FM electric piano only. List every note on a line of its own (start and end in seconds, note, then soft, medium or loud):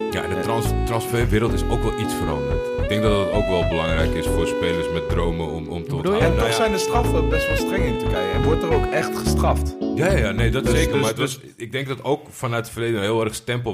0.00 1.50 A3 medium
0.00 1.50 C#4 medium
0.00 1.50 E4 medium
0.00 1.48 F#4 medium
0.00 0.68 G#4 medium
1.47 1.96 B3 medium
1.47 1.96 D4 medium
1.47 1.96 F#4 medium
1.47 1.96 G#4 medium
2.03 2.90 B3 medium
2.03 2.90 D4 medium
2.03 2.91 F#4 medium
2.03 2.91 G#4 medium
3.98 4.21 B3 medium
3.98 4.22 D4 medium
3.98 4.22 F#4 medium
3.98 4.22 G#4 medium
4.26 5.13 B3 medium
4.26 5.13 D4 medium
4.26 5.13 F#4 medium
4.26 4.35 G4 medium
4.33 5.16 G#4 medium
6.20 7.03 C#4 medium
6.20 7.04 D4 medium
6.20 7.04 F#4 medium
6.20 7.04 A4 medium
7.03 7.52 B3 medium
7.03 7.52 C#4 medium
7.03 7.52 E4 medium
7.03 7.52 G#4 medium
7.59 8.27 B3 medium
7.59 8.27 C#4 medium
7.59 8.27 E4 medium
7.59 8.27 G#4 medium
8.42 9.25 A3 medium
8.42 9.25 C#4 medium
8.42 9.25 E4 medium
8.42 9.26 G#4 medium
9.26 9.74 A3 medium
9.26 9.74 C#4 medium
9.26 9.74 E4 medium
9.26 9.74 F#4 loud
9.81 10.49 A3 medium
9.81 10.49 C#4 medium
9.81 10.49 E4 medium
9.81 10.49 F#4 loud
10.64 11.09 A3 medium
10.64 11.09 C#4 medium
10.64 11.09 D4 medium
10.64 11.09 F#4 medium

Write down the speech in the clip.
Ja, en de En- trans transferwereld is ook wel iets veranderd. Ik denk dat het ook wel belangrijk is voor spelers met dromen om, om te onthalen. En Nou toch ja, zijn de straffen best wel streng in Turkije. En wordt er ook echt gestraft. Ja, ja, ja, nee, dat Dus- zeker. dus- maar het was, ik denk dat ook vanuit het verleden een heel erg stempel